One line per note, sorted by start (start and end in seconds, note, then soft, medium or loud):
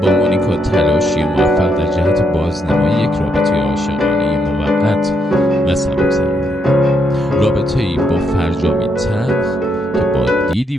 0.05 2.64 F#1 medium
0.05 2.64 F#2 medium
0.05 0.47 F#3 medium
0.05 0.47 D4 medium
0.05 0.47 B4 medium
0.05 0.48 D5 medium
0.72 1.13 F#3 medium
0.72 1.14 D4 medium
0.72 1.14 B4 medium
0.72 1.14 D5 medium
1.06 1.20 A5 medium
1.21 1.36 G#5 soft
1.37 1.79 F#3 medium
1.37 1.79 D4 medium
1.37 1.79 B4 medium
1.37 1.70 D5 medium
1.37 1.53 F#5 medium
1.56 1.70 E5 medium
1.72 1.86 D5 medium
1.88 2.03 C#5 medium
2.04 2.45 F#3 medium
2.04 2.45 D4 medium
2.04 2.46 B4 medium
2.04 2.07 D5 medium
2.68 5.28 G#1 medium
2.68 5.28 G#2 medium
2.68 3.10 G#3 medium
2.68 3.10 D4 medium
2.68 3.11 B4 medium
2.68 3.11 D5 medium
3.34 3.75 G#3 medium
3.34 3.75 D4 medium
3.34 3.76 B4 medium
3.34 3.76 D5 medium
3.99 4.41 G#3 medium
3.99 4.41 D4 medium
3.99 4.41 B4 medium
3.99 4.42 D5 medium
4.65 5.07 G#3 medium
4.65 5.07 D4 medium
4.65 5.08 B4 medium
4.65 5.08 D5 medium
5.31 6.60 C#2 medium
5.31 6.60 C#3 medium
5.31 5.73 F#3 medium
5.31 5.73 C#4 medium
5.31 5.73 G#4 medium
5.31 5.74 C#5 medium
5.97 6.39 F#3 medium
5.97 6.39 C#4 medium
5.97 6.40 G#4 medium
5.97 6.40 B4 medium
6.64 7.93 C#2 medium
6.64 7.93 C#3 medium
6.64 7.06 F3 medium
6.64 7.06 C#4 medium
6.64 7.06 G#4 medium
6.64 7.07 C#5 medium
7.31 7.72 F3 medium
7.31 7.72 C#4 medium
7.31 7.73 G#4 medium
7.31 7.73 C#5 medium
7.96 10.53 F#1 soft
7.96 10.53 F#2 soft
7.96 8.38 F#3 medium
7.96 8.38 A3 medium
7.96 9.26 C#4 soft
7.96 8.39 G#4 medium
7.96 8.39 C#5 medium
8.28 8.63 A4 medium
8.62 9.04 F#3 medium
8.62 9.05 A3 medium
8.62 9.05 A4 medium
8.62 9.06 C#5 medium
8.95 9.26 B4 medium
9.27 9.69 F#3 medium
9.27 9.70 A3 medium
9.27 9.70 G#4 medium
9.27 9.59 B4 medium
9.27 9.71 C#5 medium
9.62 9.95 A4 medium
9.94 10.35 F#3 medium
9.94 10.36 A3 medium
9.94 10.36 G#4 medium
9.94 10.28 C#5 medium
10.27 10.53 D4 medium
10.27 10.53 B4 loud